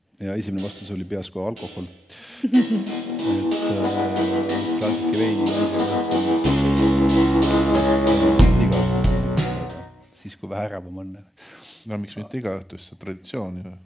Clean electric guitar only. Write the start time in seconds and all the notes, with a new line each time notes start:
2.54 E2
2.86 B2
3.19 E3
3.51 G#3
3.84 B3
4.17 E3
4.49 E2
4.82 B2
5.15 E3
5.47 G#3
5.80 B3
6.12 E3
6.45 C#3
6.77 E3
7.10 E3
7.43 G#3
7.75 C#4
8.07 E3
8.40 B2
8.72 F#3
9.05 F#3
9.37 B3
9.69 D#4
10.02 F#3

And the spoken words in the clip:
ja esimene vastus oli peas kohe alkohol et äh, klaasike veini naisega õhtul. et äh, mitte iga õhtu loomulikult, aga siis, kui vähe ärevam on. no miks mitte iga õhtu, see on traditsioon ju.